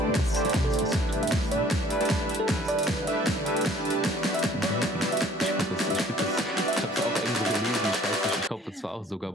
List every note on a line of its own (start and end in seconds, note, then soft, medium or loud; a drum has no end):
0.00 0.33 D3 medium
0.00 0.23 A3 loud
0.00 0.23 D4 medium
0.00 0.34 D4 medium
0.00 0.35 E4 medium
0.00 0.23 G4 medium
0.00 0.36 G4 medium
0.00 0.12 B4 medium
0.00 0.23 C5 medium
0.00 0.37 C5 loud
0.00 0.23 D5 loud
0.15 kick loud
0.15 snare medium
0.15 closed hi-hat medium
0.25 0.91 A3 medium
0.25 0.91 D4 medium
0.25 0.91 G4 medium
0.25 0.91 C5 medium
0.25 0.91 D5 loud
0.33 0.90 D3 medium
0.33 0.90 D4 medium
0.33 0.91 E4 medium
0.33 0.91 G4 medium
0.33 0.92 C5 loud
0.33 closed hi-hat medium
0.45 closed hi-hat soft
0.49 closed hi-hat medium
0.54 kick loud
0.54 snare medium
0.54 closed hi-hat medium
0.64 0.97 A4 medium
0.74 closed hi-hat soft
0.79 closed hi-hat medium
0.91 1.87 G3 loud
0.91 1.49 A3 medium
0.91 1.88 D4 medium
0.91 1.49 D4 medium
0.91 1.88 E4 medium
0.91 1.49 G4 medium
0.91 1.89 A4 medium
0.91 1.49 B4 medium
0.91 1.89 B4 loud
0.91 1.49 E5 medium
0.91 kick loud
0.91 snare medium
0.91 closed hi-hat medium
1.13 closed hi-hat medium
1.23 1.39 E5 medium
1.23 closed hi-hat soft
1.27 closed hi-hat medium
1.32 kick loud
1.32 snare medium
1.32 closed hi-hat medium
1.51 1.79 A3 medium
1.51 1.79 D4 medium
1.51 1.79 G4 medium
1.51 1.79 B4 medium
1.51 2.06 D5 medium
1.51 1.79 E5 loud
1.51 closed hi-hat medium
1.71 kick loud
1.71 snare medium
1.71 closed hi-hat medium
1.81 1.93 A3 medium
1.81 1.93 D4 medium
1.81 1.93 G4 medium
1.81 1.93 B4 medium
1.81 1.93 E5 medium
1.88 2.46 G3 medium
1.88 2.46 D4 medium
1.88 2.47 E4 medium
1.88 2.47 A4 medium
1.88 2.48 B4 loud
1.88 closed hi-hat medium
2.01 2.18 A3 loud
2.01 2.18 D4 medium
2.01 2.18 G4 medium
2.01 2.18 B4 medium
2.01 2.18 A5 loud
2.01 closed hi-hat soft
2.05 closed hi-hat medium
2.10 kick loud
2.10 snare medium
2.10 closed hi-hat medium
2.20 2.32 A3 medium
2.20 2.32 D4 medium
2.20 2.32 G4 medium
2.20 2.32 B4 medium
2.20 2.32 E5 loud
2.29 closed hi-hat soft
2.35 closed hi-hat medium
2.39 2.47 A4 medium
2.47 3.43 G3 loud
2.47 3.44 D4 medium
2.47 3.44 E4 medium
2.47 3.45 A4 medium
2.47 3.45 B4 loud
2.47 kick loud
2.47 snare medium
2.47 closed hi-hat medium
2.68 2.85 D5 medium
2.68 closed hi-hat medium
2.79 closed hi-hat soft
2.83 closed hi-hat medium
2.88 3.05 B4 medium
2.88 kick loud
2.88 snare medium
2.88 closed hi-hat medium
3.07 3.35 A3 loud
3.07 3.35 D4 medium
3.07 3.35 G4 medium
3.07 3.35 B4 medium
3.07 3.35 E5 loud
3.07 3.37 E5 medium
3.07 closed hi-hat medium
3.27 kick loud
3.27 snare medium
3.27 closed hi-hat medium
3.37 3.44 A3 medium
3.37 3.44 D4 medium
3.37 3.44 G4 medium
3.37 3.44 B4 medium
3.37 3.44 D5 loud
3.44 4.02 G3 medium
3.44 3.74 A3 medium
3.44 4.02 D4 medium
3.44 3.74 D4 medium
3.44 4.03 E4 medium
3.44 3.74 G4 medium
3.44 4.03 A4 medium
3.44 3.74 B4 medium
3.44 3.74 E5 medium
3.44 closed hi-hat medium
3.48 4.04 B4 loud
3.57 closed hi-hat soft
3.61 closed hi-hat medium
3.66 kick loud
3.66 snare medium
3.66 closed hi-hat medium
3.76 4.03 A3 medium
3.76 4.03 D4 medium
3.76 4.03 G4 medium
3.76 4.03 B4 medium
3.76 4.03 A5 loud
3.85 closed hi-hat soft
3.90 closed hi-hat medium
4.03 4.79 E3 medium
4.03 4.61 G3 medium
4.03 4.82 G3 medium
4.03 4.80 B3 medium
4.03 4.61 D4 medium
4.03 4.61 F#4 medium
4.03 4.81 F#4 medium
4.03 4.61 B4 medium
4.03 4.82 D5 loud
4.03 4.61 E5 medium
4.03 kick loud
4.03 snare medium
4.03 closed hi-hat medium
4.03 riser medium
4.24 snare medium
4.24 closed hi-hat medium
4.34 4.51 E5 medium
4.34 closed hi-hat soft
4.39 closed hi-hat medium
4.44 kick loud
4.44 snare medium
4.44 closed hi-hat medium
4.63 4.81 G3 medium
4.63 4.81 D4 medium
4.63 4.81 F#4 medium
4.63 4.81 B4 medium
4.63 4.81 D5 medium
4.63 4.81 E5 medium
4.63 snare medium
4.63 closed hi-hat medium
4.81 5.57 E3 medium
4.81 5.39 G3 medium
4.81 5.60 G3 medium
4.81 5.58 B3 medium
4.81 5.39 D4 medium
4.81 5.39 F#4 medium
4.81 5.59 F#4 medium
4.81 5.39 B4 medium
4.81 5.39 E5 medium
4.81 kick loud
4.81 snare medium
4.81 closed hi-hat medium
4.85 5.60 D5 medium
5.02 snare medium
5.02 closed hi-hat medium
5.12 5.29 E5 medium
5.12 closed hi-hat soft
5.17 closed hi-hat medium
5.22 kick loud
5.22 snare medium
5.22 closed hi-hat medium
5.41 5.59 G3 medium
5.41 5.59 D4 medium
5.41 5.59 F#4 medium
5.41 5.59 B4 medium
5.41 5.59 D5 medium
5.41 5.59 E5 medium
5.41 snare medium
5.41 closed hi-hat soft
5.46 closed hi-hat medium
5.59 6.35 E3 medium
5.59 6.17 G3 medium
5.59 6.38 G3 medium
5.59 6.36 B3 medium
5.59 6.17 D4 medium
5.59 6.17 F#4 medium
5.59 6.37 F#4 medium
5.59 6.17 B4 medium
5.59 6.38 D5 loud
5.59 6.17 E5 medium
5.59 kick loud
5.59 snare medium
5.59 closed hi-hat medium
5.80 snare medium
5.80 closed hi-hat medium
5.90 6.07 E5 medium
5.90 closed hi-hat soft
5.95 closed hi-hat medium
6.00 kick loud
6.00 snare medium
6.00 closed hi-hat medium
6.19 6.37 G3 medium
6.19 6.37 D4 medium
6.19 6.37 F#4 medium
6.19 6.37 B4 medium
6.19 6.37 D5 medium
6.19 6.37 E5 medium
6.19 snare medium
6.19 closed hi-hat medium
6.36 7.13 E3 medium
6.36 6.95 G3 medium
6.36 7.15 G3 medium
6.36 7.14 B3 medium
6.36 6.95 D4 medium
6.36 7.15 F#4 medium
6.36 6.95 F#4 medium
6.36 6.95 B4 medium
6.36 6.95 E5 medium
6.36 kick loud
6.36 snare medium
6.36 closed hi-hat medium
6.40 7.16 D5 loud
6.58 snare medium
6.58 closed hi-hat medium
6.68 6.85 E5 medium
6.68 closed hi-hat soft
6.73 closed hi-hat medium
6.77 kick loud
6.77 snare medium
6.77 closed hi-hat medium
6.97 7.15 G3 medium
6.97 7.15 D4 medium
6.97 7.15 F#4 medium
6.97 7.15 B4 medium
6.97 7.15 D5 medium
6.97 7.15 E5 medium
6.97 snare medium
6.97 closed hi-hat medium
7.02 closed hi-hat medium
7.14 7.52 E3 loud
7.14 7.54 G3 medium
7.14 7.53 B3 medium
7.14 7.54 D4 medium
7.14 7.54 F#4 medium
7.14 7.54 B4 medium
7.14 7.54 E5 medium
7.14 kick loud
7.14 snare medium
7.14 closed hi-hat medium
7.18 7.55 D5 loud
7.27 snare medium
7.36 snare medium
7.36 closed hi-hat medium
7.46 7.54 E5 medium
7.46 snare medium
7.46 closed hi-hat medium
7.51 7.91 E3 loud
7.51 7.92 B3 medium
7.51 closed hi-hat medium
7.55 7.93 G3 medium
7.55 7.93 D4 medium
7.55 7.93 F#4 medium
7.55 7.93 B4 medium
7.55 7.94 D5 loud
7.55 7.93 E5 medium
7.55 kick loud
7.55 snare medium
7.55 closed hi-hat medium
7.66 snare medium
7.75 snare loud
7.75 closed hi-hat medium
7.85 7.93 E5 loud
7.85 snare medium
7.92 8.30 E3 medium
7.92 8.32 G3 medium
7.92 8.31 B3 medium
7.92 8.32 D4 medium
7.92 8.32 F#4 medium
7.92 8.32 B4 medium
7.92 8.33 D5 loud
7.92 8.32 E5 medium
7.92 kick loud
7.92 snare loud
7.92 closed hi-hat medium
8.05 snare medium
8.14 snare medium
8.14 closed hi-hat medium
8.24 8.32 E5 medium
8.24 snare medium
8.24 closed hi-hat soft
8.29 8.47 E3 loud
8.29 8.47 B3 medium
8.29 closed hi-hat medium
8.33 8.47 G3 medium
8.33 8.47 D4 medium
8.33 8.47 F#4 medium
8.33 8.47 B4 medium
8.33 8.47 D5 loud
8.33 8.47 E5 medium
8.33 kick loud
8.33 snare loud
8.33 closed hi-hat medium
8.44 snare medium